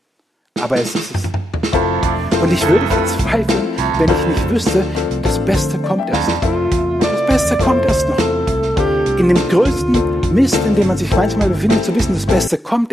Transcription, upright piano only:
1.72 C4 E4 F4 A4
2.31 C4 E4 F4 A4
2.60 C4 E4 F4 A4
2.90 C4 E4 F4 A4
3.48 C4 E4 F4 A4
4.08 C4 D4 F4 A4
4.65 C4 D4 F4 A4
4.95 C4 D4 F4 A4
5.24 C4 D4 F4 A4
5.55 A4 C5
5.84 D5
5.99 E5 G5
6.13 D5 F5
6.27 D5
6.42 C4 F4 A4 E5
6.99 C4 E4 F4 A4
7.58 C4 E4 F4 A4
8.17 C4 E4 F4 A4
8.76 C4 D4 F4 A4
9.34 C4 D4 F4 A4
9.93 C4 D4 F4 A4
10.52 C4 D4 F4 A4
11.11 C4 E4 G4 A4
11.69 C4 E4 G4 A4
12.28 C4 E4 G4 A4

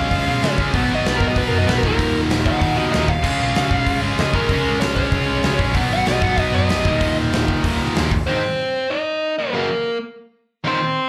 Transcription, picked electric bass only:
0.12 C#2
0.27 B2
0.43 C#3
0.59 C#2
0.74 B1
0.89 G#1
1.04 B1
1.21 G#2
1.36 B1
1.52 F#2
1.68 B1
1.83 D#1
1.99 D#1
2.14 D#1
2.30 D#1
2.46 C#2
2.62 D#1
2.77 C#2
2.93 D#2
3.08 D#1
3.24 C#2
3.40 B1
3.56 C#2
3.71 B1
3.87 C#2
4.02 G#1
4.19 C#2
4.34 G#1
4.49 C#2
4.65 C#2
4.81 C#2
4.97 B1
5.12 C#2
5.28 B1
5.44 C#2
5.60 A#1
5.75 B1
5.90 G#1
6.06 B1
6.22 G#2
6.38 B1
6.54 F#2
6.70 B1
6.85 D#1
7.01 D#1
7.17 D#1
7.33 D#1
7.48 C#2
7.64 D#1
7.80 C#2
7.96 D#2
8.12 D#1

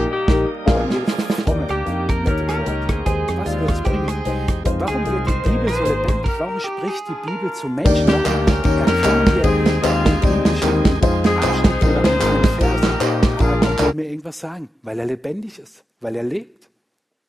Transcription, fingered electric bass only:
0.28 A#1
0.68 A#1
1.47 D#2
1.69 D2
1.87 F2
2.27 D#2
2.67 C#2
2.89 D2
3.07 D#2
3.29 F2
3.46 D#2
3.87 D2
4.26 C2
4.49 E2
4.66 F2
4.89 D2
5.06 C2
5.46 A#1
5.86 G#1
6.09 A1
7.86 D#2
8.26 D2
8.65 D#2
8.87 F2
9.04 C#2
9.27 D2
9.44 D#2
9.84 D#2
10.24 D2
10.45 D#2
10.63 D#2
10.85 E2
11.03 F2
11.43 C2
11.82 A#1
12.04 D2
12.21 G#1
12.44 A1
12.61 A#1
13.00 A#2
13.41 A#1
13.79 C#2

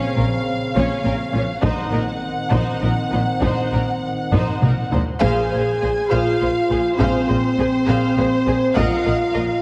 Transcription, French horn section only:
Already playing: C#3 C4
1.64 D#3 C4
5.21 G#4
6.11 F4
6.97 C4
8.77 F4

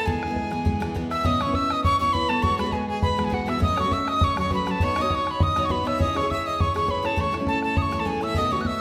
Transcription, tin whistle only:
0.06 G#5
1.11 E6
1.26 D#6
1.42 C#6
1.55 E6
1.72 D#6
1.84 C#6
2.00 C#6
2.13 B5
2.29 A5
2.43 C#6
2.59 B5
2.72 G#5
2.89 G#5
3.02 B5
3.25 G#5
3.34 F#5
3.49 E6
3.63 D#6
3.80 C#6
3.93 E6
4.09 D#6
4.24 C#6
4.39 C#6
4.54 B5
4.71 A5
4.84 C#6
5.02 D#6
5.15 C#6
5.31 B5
5.43 D#6
5.65 C#6
5.71 B5
5.87 E6
6.02 D#6
6.17 C#6
6.31 E6
6.46 D#6
6.61 C#6
6.77 C#6
6.91 B5
7.06 A5
7.20 C#6
7.48 A5
7.64 A5
7.77 D#6
7.82 C#6
8.00 A5
8.06 G#5
8.23 E6
8.37 D#6
8.52 C#6
8.61 F#6
8.67 E6

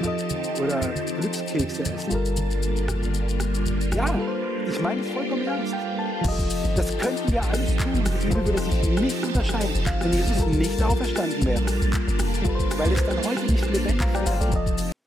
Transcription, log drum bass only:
6.25 F1
6.65 G1
7.28 F1
7.42 A1
7.68 A1
7.94 G1
8.06 F1
8.31 F1
8.71 A1
9.35 G1
9.75 F1
9.86 G1
10.12 F1
10.27 G1
10.38 G1
10.78 A#1
11.42 G1
11.56 A#1
11.82 A#1
12.08 G1
12.19 F1
12.45 G1
12.85 C2
13.49 A#1
13.89 G1
14.00 A#1
14.26 G1
14.40 A#1
14.52 F1

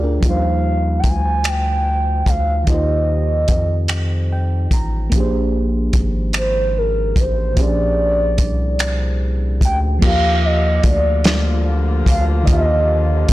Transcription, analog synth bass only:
Already playing: D2
0.24 D#2
1.05 D2
2.27 D2
2.68 D#2
3.49 F2
4.72 A1
5.13 A#1
5.95 G#1
7.17 A1
7.58 A#1
8.40 C2
9.62 D2
10.04 D#2
10.85 D2
12.07 D2
12.48 D#2

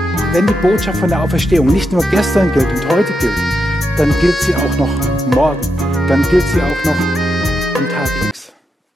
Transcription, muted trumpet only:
Already playing: G#4
0.18 G4
0.49 F4
2.01 G4
2.61 G#4
2.91 A#4
3.82 C#5
5.95 A#4
6.56 C5
7.16 D#5
7.76 C5

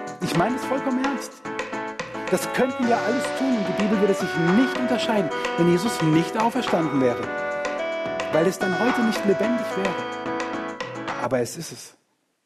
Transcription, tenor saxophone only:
2.28 C#4
2.83 D4
3.38 E4
3.92 D4
4.20 F#4
4.75 E4
5.30 B3
5.86 B3
6.68 B3
7.24 D4
7.79 E4
8.34 D4
8.61 F#4
9.16 E4
9.71 B3
10.26 B3
11.09 C#4

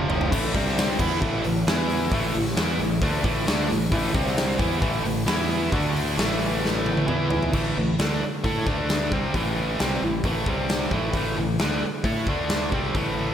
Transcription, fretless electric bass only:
0.11 F1
0.32 A1
0.55 C2
1.00 E2
1.23 A1
1.45 A1
1.67 E2
2.12 A1
2.35 A1
2.58 E2
2.80 A1
3.02 D2
3.24 A1
3.48 D2
3.71 A1
3.92 A1
4.15 C2
4.60 E2
4.83 A1
5.05 A1
5.28 E2
5.73 D2
6.17 A1
7.08 E2
7.53 A1
7.77 A1
8.00 D2
8.23 muted fretless electric bass stroke
8.45 A2
8.67 D2
9.12 C2
9.35 A1
9.81 C2
10.02 A1
10.24 A1
10.47 C2
10.92 A1
11.14 A1
11.38 A1
11.61 D2
11.84 muted fretless electric bass stroke
12.05 A2
12.28 D2
12.73 C2
12.95 A1

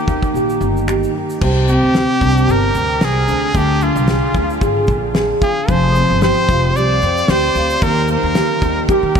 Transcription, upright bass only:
0.08 D#2
0.34 A#1
0.61 G1
1.41 C2
1.83 D2
2.21 C2
2.48 G1
2.75 D2
3.01 C2
3.28 D2
3.55 D2
3.96 C2
4.34 D2
4.61 G#1
4.88 A#1
5.68 F1
6.10 G1
6.49 F1
6.76 C2
7.02 F2
7.29 D2
7.55 D2
7.82 D#2
8.23 D#2
8.62 D#2
9.03 D#3
9.15 D#2

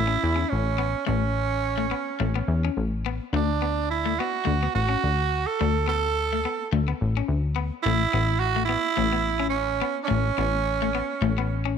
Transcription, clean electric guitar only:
0.07 C#4
0.36 C#4
0.78 B3
1.06 A3
1.78 A3
1.91 B3
2.20 A3
2.36 B3
2.65 C#4
3.06 B3
3.34 A3
3.62 B3
4.06 A3
4.20 B3
4.45 A3
4.63 B3
4.89 C#4
5.61 A3
5.88 B3
6.33 A3
6.45 B3
6.73 A3
6.88 B3
7.17 C#4
7.56 B3
7.86 A3
8.13 B3
8.56 A3
8.69 B3
8.97 A3
9.13 B3
9.39 C#4
9.82 B3
10.08 A3
10.38 B3
10.82 A3
10.95 B3
11.22 A3
11.38 B3
11.65 C#4

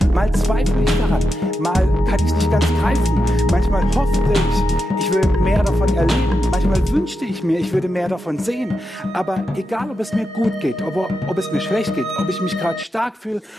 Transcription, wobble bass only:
0.01 D#1
1.75 F#1
2.19 D#2
2.84 A#1
3.49 D#1
5.23 F#1
5.66 A#1
6.53 F1

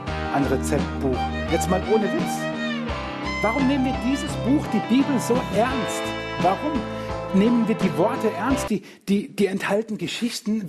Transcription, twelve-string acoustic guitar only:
0.06 D#3 A#3 D#4 G4
0.25 A#3 D#4 G4
0.42 D#3 A#3 D#4 G4
0.77 D#3 A#3 D#4 G4
0.96 A#3 D#4 G4
1.13 D#3 A#3 D#4 G4
1.32 A#3 D#4 G4
1.66 A#3 D#4 G4
1.85 D#3 A#3 D#4 G4
2.01 A#3 D#4 G4
2.20 D#3 A#3 D#4 G4
2.54 D#3 A#3 D#4 G4
2.89 C3 E3 G3 D4 E4
3.06 G3 D4 E4
3.22 E3 G3 D4 E4
3.58 C3 E3 G3 D4 E4
3.75 G3 D4 E4
3.92 E3 G3 D4 E4
4.12 G3 D4 E4
4.47 G3 D4 E4
4.65 E3 G3 D4 E4
4.82 G3 D4 E4
5.01 C3 E3 G3 D4 E4
5.37 E3 G3 D4 E4
5.72 A2 E3 A3 C4 E4
5.89 A3 C4 E4
6.04 E3 A3 C4 E4
6.41 A2 E3 A3 C4 E4
6.74 E3 A3 C4 E4
6.92 A3 C4 E4
7.28 A3 C4 E4
7.46 E3 A3 C4 E4
7.63 A3 C4 E4
7.81 A2 E3 A3 C4 E4
8.15 E3 A3 C4 E4
8.51 C3 E3 G3 D4 E4

